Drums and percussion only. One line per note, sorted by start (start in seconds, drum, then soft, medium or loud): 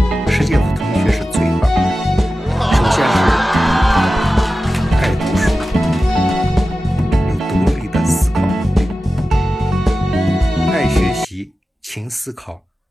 0.13 high conga soft
0.27 snare loud
0.27 muted conga soft
0.40 snare medium
0.40 low conga medium
0.53 kick loud
0.53 closed hi-hat medium
0.82 open hi-hat medium
0.95 closed hi-hat soft
1.08 kick loud
1.08 snare loud
1.08 closed hi-hat medium
1.35 open hi-hat medium
1.51 closed hi-hat soft
1.63 kick loud
1.63 closed hi-hat medium
1.91 open hi-hat medium
2.03 closed hi-hat soft
2.18 kick loud
2.18 snare loud
2.18 closed hi-hat medium
2.46 open hi-hat medium
2.59 closed hi-hat soft
2.73 kick loud
2.73 closed hi-hat medium
3.01 open hi-hat medium
3.15 closed hi-hat soft
3.27 kick loud
3.27 snare loud
3.27 closed hi-hat medium
3.54 open hi-hat medium
3.69 closed hi-hat soft
3.82 kick loud
3.82 closed hi-hat medium
4.10 open hi-hat medium
4.22 closed hi-hat soft
4.37 kick loud
4.37 snare loud
4.37 closed hi-hat medium
4.65 open hi-hat medium
4.78 closed hi-hat soft
4.92 kick loud
4.92 closed hi-hat medium
5.20 open hi-hat medium
5.20 muted conga soft
5.33 closed hi-hat soft
5.33 high conga medium
5.46 kick loud
5.46 snare loud
5.46 closed hi-hat medium
5.46 muted conga soft
5.74 open hi-hat medium
5.74 muted conga soft
5.74 high conga medium
5.89 closed hi-hat soft
5.89 low conga medium
6.02 kick loud
6.02 closed hi-hat medium
6.02 muted conga soft
6.29 open hi-hat medium
6.29 muted conga soft
6.29 high conga medium
6.42 closed hi-hat soft
6.57 kick loud
6.57 snare loud
6.57 closed hi-hat medium
6.57 high conga medium
6.71 high conga soft
6.84 open hi-hat medium
6.98 closed hi-hat soft
6.98 low conga medium
7.12 kick loud
7.12 closed hi-hat medium
7.12 muted conga soft
7.40 open hi-hat medium
7.53 closed hi-hat soft
7.53 high conga medium
7.66 kick loud
7.66 snare loud
7.66 closed hi-hat medium
7.94 open hi-hat medium
7.94 muted conga soft
7.94 high conga medium
8.08 closed hi-hat soft
8.08 low conga medium
8.21 kick loud
8.21 closed hi-hat medium
8.49 open hi-hat medium
8.49 high conga medium
8.61 closed hi-hat medium
8.76 kick loud
8.76 snare loud
8.76 closed hi-hat medium
8.76 muted conga soft
8.76 high conga medium
8.90 high conga soft
9.03 open hi-hat medium
9.17 closed hi-hat soft
9.17 low conga medium
9.31 kick loud
9.31 crash medium
9.59 open hi-hat medium
9.59 muted conga soft
9.72 closed hi-hat soft
9.72 high conga medium
9.86 kick loud
9.86 snare loud
9.86 closed hi-hat medium
10.13 open hi-hat medium
10.13 muted conga soft
10.13 high conga medium
10.28 closed hi-hat soft
10.28 low conga medium
10.40 kick loud
10.40 closed hi-hat medium
10.40 muted conga soft
10.68 open hi-hat medium
10.68 muted conga soft
10.68 high conga medium
10.81 closed hi-hat soft
10.96 kick loud
10.96 snare loud
10.96 closed hi-hat medium
10.96 muted conga soft
10.96 high conga medium
11.09 high conga medium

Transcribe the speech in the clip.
石介甫同学是最棒的。首先是爱读书，有独立的思考能力，爱学习，勤思考，